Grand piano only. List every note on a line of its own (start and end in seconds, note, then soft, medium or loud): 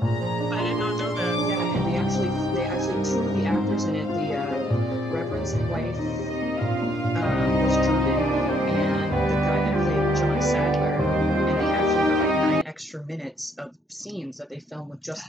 0.02 1.71 A#2 soft
0.20 0.52 F3 soft
0.41 0.72 D4 soft
0.60 0.91 F4 soft
0.79 1.10 G#4 soft
1.00 1.30 D4 soft
1.18 1.49 F3 soft
1.38 1.68 D4 soft
1.57 1.76 F3 soft
1.75 3.45 C2 medium
1.95 2.26 G2 soft
2.15 2.45 C4 soft
2.35 2.65 D#4 soft
2.54 2.84 G4 soft
2.72 3.03 C4 soft
2.92 3.22 G2 soft
3.10 3.41 C4 soft
3.30 3.49 G2 soft
3.50 4.65 G#2 medium
3.70 4.01 G#3 soft
3.91 4.21 C4 soft
4.09 4.41 F4 soft
4.30 4.61 G#4 soft
4.50 4.69 C4 soft
4.70 5.30 A#2 soft
4.91 5.24 C4 soft
5.11 5.30 F4 soft
5.11 5.30 G#4 soft
5.31 7.20 D#2 soft
5.53 5.88 A#2 soft
5.76 6.10 A#3 soft
5.99 6.32 D#4 soft
6.19 6.52 G4 soft
6.42 6.74 A#3 soft
6.61 6.95 A#2 soft
6.82 7.16 A#3 soft
7.04 7.25 A#2 soft
7.25 9.08 C2 soft
7.46 7.79 G2 soft
7.67 8.00 C4 soft
7.86 8.20 D#4 soft
8.06 8.40 G4 soft
8.28 8.62 D#4 soft
8.48 8.82 C4 soft
8.68 9.03 G2 soft
8.88 9.10 C4 soft
9.11 10.95 D2 soft
9.32 9.65 D3 soft
9.54 9.87 G3 soft
9.75 10.08 F4 soft
9.96 10.29 G4 soft
10.16 10.49 F4 soft
10.39 10.71 G3 soft
10.58 10.91 D3 soft
10.80 11.00 G3 soft
10.99 12.61 D#2 medium
11.21 11.54 D#3 soft
11.40 11.73 G3 soft
11.61 11.94 D#4 soft
11.83 12.15 G4 soft
12.03 12.35 D#4 soft
12.23 12.55 G3 soft
12.43 12.61 D#3 soft